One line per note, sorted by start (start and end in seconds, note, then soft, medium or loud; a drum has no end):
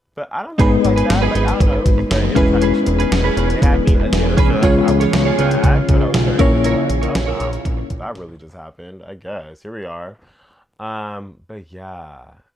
0.58 0.78 G#1 loud
0.58 2.32 G#3 medium
0.58 2.34 G#3 medium
0.58 2.32 B3 medium
0.58 4.59 B3 medium
0.58 0.75 D#4 medium
0.58 2.33 D#4 medium
0.58 2.34 D#4 medium
0.58 0.72 G#4 medium
0.58 2.33 B4 medium
0.58 0.70 B4 medium
0.58 kick medium
0.58 closed hi-hat medium
0.72 muted clean electric guitar stroke soft
0.84 1.03 G#1 loud
0.84 muted clean electric guitar stroke soft
0.84 closed hi-hat medium
0.96 1.08 D#4 soft
0.96 1.09 G#4 medium
0.96 1.09 B4 medium
0.96 closed hi-hat medium
1.09 1.28 G#1 loud
1.09 muted clean electric guitar stroke soft
1.09 snare loud
1.09 closed hi-hat medium
1.22 1.33 D#4 medium
1.22 1.34 G#4 medium
1.22 1.35 B4 medium
1.34 1.53 G#1 medium
1.34 1.47 D#4 medium
1.34 1.48 G#4 medium
1.34 1.46 B4 medium
1.34 closed hi-hat medium
1.47 muted clean electric guitar stroke soft
1.47 closed hi-hat soft
1.60 1.79 G#1 loud
1.60 muted clean electric guitar stroke soft
1.60 kick medium
1.60 closed hi-hat medium
1.73 muted clean electric guitar stroke soft
1.86 2.04 G#1 medium
1.86 kick medium
1.86 closed hi-hat medium
1.98 muted clean electric guitar stroke soft
2.11 2.29 F#1 medium
2.11 snare loud
2.11 closed hi-hat medium
2.23 muted clean electric guitar stroke soft
2.35 2.72 E1 medium
2.35 4.61 E3 medium
2.35 4.33 G#3 medium
2.35 2.52 C#4 medium
2.35 4.33 C#4 medium
2.35 8.63 C#4 medium
2.35 4.34 E4 medium
2.35 4.61 G#4 medium
2.35 2.49 G#4 medium
2.35 4.34 B4 medium
2.35 2.47 B4 medium
2.35 kick loud
2.35 closed hi-hat medium
2.49 muted clean electric guitar stroke soft
2.61 2.77 C#4 medium
2.61 2.74 G#4 medium
2.61 2.73 B4 medium
2.61 closed hi-hat medium
2.74 muted clean electric guitar stroke soft
2.86 3.05 E1 loud
2.86 muted clean electric guitar stroke soft
2.86 closed hi-hat medium
2.99 3.10 C#4 soft
2.99 3.11 G#4 soft
2.99 3.11 B4 medium
2.99 closed hi-hat soft
3.12 3.30 E1 loud
3.12 muted clean electric guitar stroke soft
3.12 snare loud
3.12 closed hi-hat medium
3.24 3.35 C#4 medium
3.24 3.36 G#4 medium
3.24 3.37 B4 medium
3.36 3.55 E1 medium
3.36 3.49 C#4 medium
3.36 3.50 G#4 medium
3.36 3.48 B4 medium
3.36 closed hi-hat medium
3.49 muted clean electric guitar stroke soft
3.49 closed hi-hat soft
3.62 3.80 E1 loud
3.62 muted clean electric guitar stroke soft
3.62 kick medium
3.62 closed hi-hat medium
3.74 muted clean electric guitar stroke soft
3.87 4.05 E1 medium
3.87 kick medium
3.87 closed hi-hat medium
4.00 muted clean electric guitar stroke soft
4.13 4.39 E1 medium
4.13 snare loud
4.13 closed hi-hat medium
4.25 muted clean electric guitar stroke soft
4.37 4.56 C2 medium
4.37 4.54 C#4 medium
4.37 4.50 G#4 medium
4.37 4.49 B4 medium
4.37 kick medium
4.37 closed hi-hat medium
4.50 muted clean electric guitar stroke soft
4.61 4.81 C#2 loud
4.61 6.37 C#3 medium
4.61 6.35 G#3 medium
4.61 6.35 C#4 medium
4.61 4.79 F4 medium
4.61 6.37 F4 medium
4.61 6.36 F4 medium
4.61 6.37 G#4 medium
4.61 4.75 G#4 medium
4.61 6.36 C#5 medium
4.61 4.74 C#5 medium
4.61 kick medium
4.61 closed hi-hat medium
4.75 muted clean electric guitar stroke soft
4.88 5.07 C#2 medium
4.88 muted clean electric guitar stroke soft
4.88 closed hi-hat medium
5.00 5.12 F4 medium
5.00 5.13 G#4 medium
5.00 5.13 C#5 medium
5.00 closed hi-hat soft
5.13 5.32 C#2 medium
5.13 muted clean electric guitar stroke soft
5.13 snare loud
5.13 closed hi-hat medium
5.25 5.37 F4 medium
5.25 5.38 G#4 medium
5.25 5.39 C#5 medium
5.38 5.57 C#2 medium
5.38 5.51 F4 medium
5.38 5.51 G#4 medium
5.38 5.49 C#5 medium
5.38 closed hi-hat medium
5.50 muted clean electric guitar stroke soft
5.50 closed hi-hat soft
5.63 5.82 C#2 loud
5.63 muted clean electric guitar stroke soft
5.63 kick medium
5.63 closed hi-hat medium
5.76 muted clean electric guitar stroke soft
5.89 6.07 C#2 loud
5.89 kick medium
5.89 closed hi-hat medium
6.01 muted clean electric guitar stroke soft
6.14 6.32 B1 medium
6.14 snare loud
6.14 closed hi-hat medium
6.26 muted clean electric guitar stroke soft
6.38 6.76 A#1 medium
6.38 8.36 A#3 medium
6.38 8.64 A#3 medium
6.38 8.37 C#4 medium
6.38 6.55 E4 medium
6.38 8.64 E4 medium
6.38 8.37 E4 medium
6.38 6.52 A#4 medium
6.38 8.38 C#5 medium
6.38 6.50 C#5 medium
6.38 kick loud
6.38 closed hi-hat medium
6.51 muted clean electric guitar stroke soft
6.64 6.81 E4 medium
6.64 6.77 A#4 medium
6.64 6.76 C#5 medium
6.64 closed hi-hat medium
6.77 muted clean electric guitar stroke soft
6.89 7.08 A#1 loud
6.89 muted clean electric guitar stroke soft
6.89 closed hi-hat medium
7.02 7.13 E4 soft
7.02 7.14 A#4 medium
7.02 7.15 C#5 medium
7.02 closed hi-hat soft
7.15 7.33 A#1 medium
7.15 snare loud
7.15 closed hi-hat medium
7.26 7.38 E4 medium
7.26 7.39 A#4 medium
7.26 7.40 C#5 medium
7.39 7.58 A#1 medium
7.39 7.52 E4 soft
7.39 7.52 A#4 medium
7.39 7.51 C#5 medium
7.39 closed hi-hat medium
7.52 muted clean electric guitar stroke soft
7.52 closed hi-hat soft
7.65 7.84 A#1 loud
7.65 muted clean electric guitar stroke soft
7.65 kick medium
7.65 closed hi-hat medium
7.77 muted clean electric guitar stroke soft
7.90 8.09 A#1 medium
7.90 kick medium
7.90 closed hi-hat medium
8.02 muted clean electric guitar stroke soft
8.15 8.34 A#1 medium
8.15 snare loud
8.15 closed hi-hat medium
8.28 muted clean electric guitar stroke soft
8.40 8.59 A1 medium
8.40 8.57 E4 medium
8.40 8.53 A#4 medium
8.40 8.52 C#5 medium
8.40 kick medium
8.40 closed hi-hat medium
8.53 muted clean electric guitar stroke soft